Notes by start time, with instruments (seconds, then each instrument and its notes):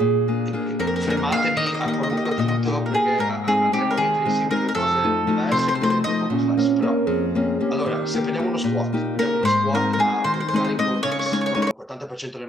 Already playing: soft synth lead G#4
0.00 nylon-string guitar A#2
0.28 nylon-string guitar A#3 D4 G#4
0.53 nylon-string guitar A#3 D4 G#4
0.79 nylon-string guitar F2, mandolin A#4
0.87 mandolin A#4
0.96 mandolin A#4
1.03 nylon-string guitar A#3, mandolin A#4
1.07 nylon-string guitar D4 G#4, mandolin A#4
1.17 mandolin A#4
1.31 nylon-string guitar A#3 D4 G#4, mandolin F5
1.57 nylon-string guitar D#3, mandolin D#5
1.66 mandolin D#5
1.74 mandolin D#5
1.81 mandolin D#5
1.85 nylon-string guitar A#3 D#4 G4, mandolin D#5
1.93 mandolin D#5
2.03 mandolin D#5
2.10 nylon-string guitar A#3 D#4 G4, mandolin D#5
2.17 mandolin D#5
2.25 mandolin D#5
2.31 mandolin D#5
2.38 nylon-string guitar A#2, mandolin D#5
2.48 mandolin D#5
2.67 nylon-string guitar A#3 D#4 G4
2.86 mandolin A#4
2.92 nylon-string guitar A#3 D#4 G4, mandolin G#4
3.18 nylon-string guitar G#2, mandolin A#4
3.47 nylon-string guitar G#3 C4 D#4, mandolin G#4
3.72 nylon-string guitar G#3 C4 D#4, mandolin G4
3.91 mandolin A#4
3.97 nylon-string guitar D#3, mandolin G#4
4.25 nylon-string guitar G#3 C4 D#4
4.50 nylon-string guitar G#3 C4 D#4, mandolin A#4
4.68 mandolin A#4
4.75 nylon-string guitar F2, mandolin A4
5.03 nylon-string guitar F3 A3 D#4
5.27 nylon-string guitar F3 A3 D#4
5.52 nylon-string guitar C3, mandolin C5
5.59 mandolin C5
5.68 mandolin C5
5.75 mandolin C5
5.81 nylon-string guitar F3 A3 D#4, mandolin C5
5.90 mandolin C5
6.04 nylon-string guitar F3 A3 D#4, mandolin D#5
6.30 nylon-string guitar A#2, soft synth lead C#4
6.57 nylon-string guitar A#3 C4 C#4
6.82 nylon-string guitar A#3 C4 C#4, soft synth lead A#4
7.06 nylon-string guitar F2, soft synth lead G#4
7.35 nylon-string guitar A#3 C4 C#4
7.60 nylon-string guitar A#3 C4 C#4, soft synth lead G4
7.86 nylon-string guitar D#3
8.14 nylon-string guitar A#3 D#4 G4
8.39 nylon-string guitar A#3 D#4 G4
8.64 nylon-string guitar A#2
8.93 nylon-string guitar A#3 D#4 G4
9.19 nylon-string guitar A#3 D#4 G4, mandolin A#4
9.43 nylon-string guitar G#2, mandolin C5
9.73 nylon-string guitar G#3 C4 D#4, mandolin A#4
9.93 mandolin A#4
9.98 nylon-string guitar G#3 C4 D#4, mandolin G#4
10.24 nylon-string guitar D#3, mandolin C5
10.34 mandolin C5
10.40 mandolin C5
10.48 mandolin C5
10.53 nylon-string guitar G#3 C4 D#4, mandolin C5
10.65 mandolin C5
10.79 nylon-string guitar G#3 C4 D#4, mandolin D#5
11.03 nylon-string guitar C#3, mandolin C#5
11.12 mandolin C#5
11.19 mandolin C#5
11.26 mandolin C#5
11.32 nylon-string guitar G#3 C#4 D#4, mandolin C#5
11.41 mandolin C#5
11.46 mandolin C#5
11.55 nylon-string guitar G#3 C#4 D#4, mandolin C#5
11.62 mandolin C#5
11.67 mandolin C#5